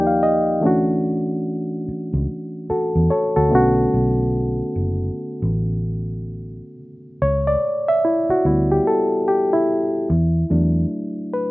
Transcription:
Already playing: D#2 F3 A#3 D#4 G4 D5 G5
0.07 F5
0.23 D#5
0.61 E3 A3 C#4
0.65 D2 D4 F#4
1.88 muted fingered electric bass stroke
2.13 C#2
2.70 F#4 A4, muted fingered electric bass stroke
2.95 E2
3.10 A4 C#5
3.36 D2 F#4 A4
3.49 B1 D3 A3 B3
3.53 C#4 F#4
3.94 B1
4.76 F#1
5.42 A1
7.22 C#2 C#5
7.47 D5
7.88 E5
8.05 E4
8.29 F#4, muted fingered electric bass stroke
8.45 D2 G3 B3 E4
8.72 G4
8.87 A4
9.28 G4
9.53 E4
10.10 E2
10.50 E2 F#3 A3 D4
11.34 B4

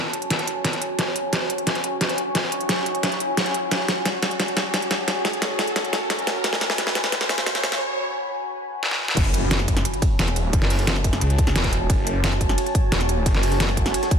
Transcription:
Already playing: F#4 C#5 G#5 A5, riser
0.13 closed hi-hat
0.22 closed hi-hat
0.30 snare, closed hi-hat
0.39 closed hi-hat
0.47 closed hi-hat
0.65 snare, closed hi-hat
0.73 closed hi-hat
0.82 closed hi-hat
0.99 C#6, snare, closed hi-hat
1.16 closed hi-hat
1.33 snare, closed hi-hat
1.50 closed hi-hat
1.58 closed hi-hat
1.67 snare, closed hi-hat
1.75 closed hi-hat
1.84 closed hi-hat
2.01 snare, closed hi-hat
2.09 closed hi-hat
2.18 closed hi-hat
2.35 snare, closed hi-hat
2.52 closed hi-hat
2.61 closed hi-hat
2.69 snare, closed hi-hat
2.86 closed hi-hat
2.95 closed hi-hat
3.03 snare, closed hi-hat
3.12 closed hi-hat
3.20 closed hi-hat
3.37 snare, closed hi-hat
3.46 closed hi-hat
3.54 closed hi-hat
3.71 A5, snare, closed hi-hat
3.88 snare, closed hi-hat
4.06 snare, closed hi-hat
4.23 snare, closed hi-hat
4.31 closed hi-hat
4.40 snare, closed hi-hat
4.48 closed hi-hat
4.57 snare, closed hi-hat
4.74 snare, closed hi-hat
4.82 closed hi-hat
4.91 snare, closed hi-hat
5.08 snare, closed hi-hat
5.25 snare, closed hi-hat
5.33 closed hi-hat
5.42 snare, closed hi-hat
5.59 snare, closed hi-hat
5.67 closed hi-hat
5.76 snare, closed hi-hat
5.85 closed hi-hat
5.93 snare, closed hi-hat
6.10 snare, closed hi-hat
6.19 closed hi-hat
6.27 snare, closed hi-hat
6.44 B5, snare, closed hi-hat
6.53 snare
6.61 snare, closed hi-hat
6.70 snare
6.78 snare, closed hi-hat
6.87 snare
6.95 snare, closed hi-hat
7.04 snare, closed hi-hat
7.12 snare, closed hi-hat
7.21 snare, closed hi-hat
7.29 snare, closed hi-hat
7.38 snare
7.46 snare, closed hi-hat
7.55 snare, closed hi-hat
7.64 snare, closed hi-hat
7.72 snare
8.83 snare
8.91 snare
9.08 snare
9.17 F#1 F#4 C#5 G#5 A5, kick, closed hi-hat, crash, ride, impact
9.34 closed hi-hat, ride
9.51 snare, closed hi-hat, ride
9.60 snare
9.68 F#1, kick, closed hi-hat, ride
9.77 snare, closed hi-hat
9.85 closed hi-hat, ride
9.94 closed hi-hat
10.02 kick, closed hi-hat, ride
10.19 E1, snare, closed hi-hat, ride
10.28 snare, closed hi-hat
10.36 closed hi-hat, ride
10.53 F#1, kick, closed hi-hat, ride
10.62 snare, ride
10.70 closed hi-hat, open hi-hat
10.79 snare, closed hi-hat
10.87 snare, closed hi-hat, ride
10.96 snare
11.04 F#1, kick, closed hi-hat, ride
11.13 snare, closed hi-hat
11.21 C#2, closed hi-hat, ride
11.30 closed hi-hat
11.38 kick, closed hi-hat, ride
11.47 snare, ride
11.56 E1, snare, closed hi-hat
11.64 kick, closed hi-hat, ride
11.73 closed hi-hat, ride
11.90 F#1, kick, closed hi-hat, ride
12.07 closed hi-hat, ride
12.24 snare, closed hi-hat, ride
12.32 snare
12.41 F#1, kick, closed hi-hat, ride
12.49 snare, closed hi-hat
12.58 closed hi-hat, ride
12.66 closed hi-hat
12.75 kick, closed hi-hat, ride
12.92 E1, snare, closed hi-hat, ride
13.01 snare, closed hi-hat
13.09 closed hi-hat, ride
13.26 F#1, kick, closed hi-hat, ride
13.35 snare, ride
13.43 closed hi-hat, open hi-hat
13.52 snare, closed hi-hat
13.60 snare, closed hi-hat, ride
13.69 snare
13.77 F#1, kick, closed hi-hat, ride
13.86 snare, closed hi-hat
13.94 closed hi-hat, ride
14.03 snare, closed hi-hat
14.11 kick, closed hi-hat, ride

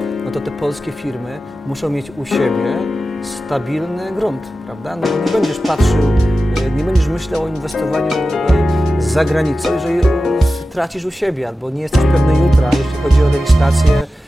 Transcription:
Already playing: G#3 C#4 D#4 F4 C5
2.31 G#3 C4 C#4 F4
2.37 A4
2.43 A#4
5.02 G3 C#4 D#4 F4 A#4, snare
5.26 snare
5.43 snare
5.64 snare
5.78 G#1 G#3 C4 F4, kick, closed hi-hat
5.82 F#4 A4
5.90 A#4
6.01 closed hi-hat
6.17 kick, closed hi-hat
6.37 closed hi-hat
6.56 cross-stick, closed hi-hat
6.78 closed hi-hat
6.95 kick, closed hi-hat
7.18 closed hi-hat
7.35 closed hi-hat
7.55 closed hi-hat
7.71 C5, closed hi-hat
7.75 D#4
7.93 F#4 D#5, closed hi-hat
8.10 A#4 F#5, cross-stick, closed hi-hat
8.29 F5, closed hi-hat
8.33 G#4
8.47 D#2 F#3 C#4 D#4 F4, kick, closed hi-hat
8.52 G#4
8.69 cross-stick, closed hi-hat
8.86 closed hi-hat
9.09 closed hi-hat
9.27 closed hi-hat
9.45 closed hi-hat
9.63 F#4 D#5, cross-stick, closed hi-hat
9.86 closed hi-hat
10.02 F4 C#5, kick, closed hi-hat
10.25 C#4 A#4, closed hi-hat
10.41 kick, crash
11.93 C#2 F3 C4 C#4 D#4 F4 D#5 C6, kick, closed hi-hat, shaker
11.98 G4
12.04 G#4
12.16 closed hi-hat, shaker
12.35 closed hi-hat
12.52 kick, closed hi-hat, shaker
12.71 C2, finger snap, snare, closed hi-hat, shaker
12.93 closed hi-hat, shaker
13.11 C#2, kick, snare, closed hi-hat, shaker
13.33 closed hi-hat, shaker
13.49 D#2, kick, closed hi-hat, shaker
13.70 closed hi-hat, shaker
13.86 C2 D#5, kick, closed hi-hat

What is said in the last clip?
no to te polskie firmy muszą mieć u siebie stabilny grunt, prawda? No bo nie będziesz patrzył, y, nie będziesz myślał o inwestowaniu y, za granicą, jeżeli tracisz u siebie albo nie jesteś pewny jutra, jeśli chodzi o legislację